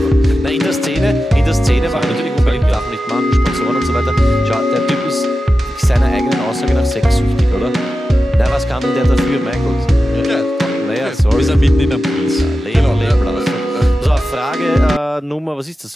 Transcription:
Already playing: upright bass D#2, vibraphone C#4 D#4 G4 A#4
0.12 kick
0.23 vibraphone C#4 D#4 G4 A4, kick, ride
0.33 vibraphone A#4
0.47 ride
0.60 vibraphone C#5, snare, hi-hat pedal, ride
0.84 snare
0.95 upright bass B1, vibraphone G4 D#5, ride
1.19 vibraphone C#5
1.30 upright bass G#1, vibraphone G#3 C#4 F#4 A#4, tenor saxophone A#3, kick, ride
1.67 tenor saxophone B3, kick, ride
2.02 snare, hi-hat pedal, ride
2.38 kick, ride
2.62 tenor saxophone D#4, kick
2.73 tenor saxophone G#4, ride
3.08 vibraphone B3 C#4 F#4 A#4, ride
3.33 kick, ride
3.46 snare, hi-hat pedal, ride
3.69 snare
3.82 upright bass D#2, ride
4.15 upright bass G#1, vibraphone B3 C#4 F#4 C#5, kick, ride
4.53 ride
4.76 snare, ride
4.89 snare, hi-hat pedal, ride
5.24 ride
5.48 kick
5.59 ride
5.83 kick, snare
5.94 vibraphone B3 C#4 F#4 A#4 G#5, kick, ride
6.19 ride
6.32 vibraphone F#5, snare, hi-hat pedal, ride
6.55 snare
6.67 upright bass C#2, vibraphone C#5, ride
6.91 ride
7.01 upright bass G#1, tenor saxophone A#3, vibraphone B3 C#4 F#4 A#4, kick, ride
7.34 tenor saxophone C#4
7.39 tenor saxophone B3, kick, ride
7.74 tenor saxophone D#4, snare, hi-hat pedal, ride
8.10 tenor saxophone C#4, kick, ride
8.34 kick
8.46 upright bass A#1, tenor saxophone C#4, ride
8.79 vibraphone B3 C#4 F#4 A#4, ride
8.83 tenor saxophone B3
9.04 kick, ride
9.18 snare, hi-hat pedal, ride
9.41 snare
9.53 upright bass B1, tenor saxophone A#3, ride
9.86 upright bass A#1, vibraphone C#4 E4 G#4 A#4, kick, ride
9.91 tenor saxophone C#4
10.25 ride
10.60 snare, hi-hat pedal, ride
10.96 ride
11.19 kick
11.29 upright bass D#2, vibraphone C#4 D#4 G4 A#4, ride
11.55 kick
11.66 vibraphone C#4 D#4 G4 A#4, kick, ride
11.91 ride
12.04 snare, hi-hat pedal, ride
12.27 snare
12.38 upright bass D#2, ride
12.73 upright bass G#1, vibraphone G#3 C#4 F#4 A#4, tenor saxophone A#3, kick, ride
13.10 tenor saxophone B3, kick, ride
13.46 snare, hi-hat pedal, ride
13.82 kick, ride
14.05 tenor saxophone D#4, kick
14.17 tenor saxophone G#4, ride
14.51 vibraphone B3 C#4 F#4 A#4, ride
14.76 kick, ride
14.89 snare, hi-hat pedal, ride

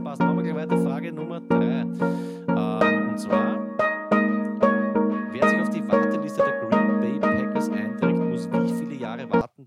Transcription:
0.20 synth pluck F3 A#3 C#4 A#4
0.71 synth pluck F3 A#3 C#4 A#4
1.50 synth pluck F3 A#3 C#4 A#4
2.01 synth pluck F3 A#3 C#4 A#4
2.48 synth pluck F3 A#3 C#4 A#4
2.81 synth pluck G#3 A#3 D#4 A#4, steel pan D#5
3.32 synth pluck G#3 A#3 D#4 A#4, steel pan C#5
3.79 steel pan D#5
4.11 synth pluck G#3 A#3 D#4 A#4, steel pan D#5
4.62 synth pluck G#3 A#3 D#4 A#4, steel pan C#5
4.95 synth pluck G#3 A#3 D#4 A#4
5.42 synth pluck G#3 A#3 D#4 A#4, steel pan D#5
5.92 synth pluck G#3 A#3 D#4 A#4, steel pan C#5
6.40 steel pan C#5
6.72 synth pluck G#3 A#3 D#4 A#4, steel pan D#5
7.23 synth pluck G#3 A#3 D#4 A#4, steel pan D#5
7.55 synth pluck G#3 A#3 D#4 A#4
8.02 synth pluck F3 A#3 C#4 A#4
8.53 synth pluck F3 A#3 C#4 A#4
9.33 synth pluck F3 A#3 C#4 A#4

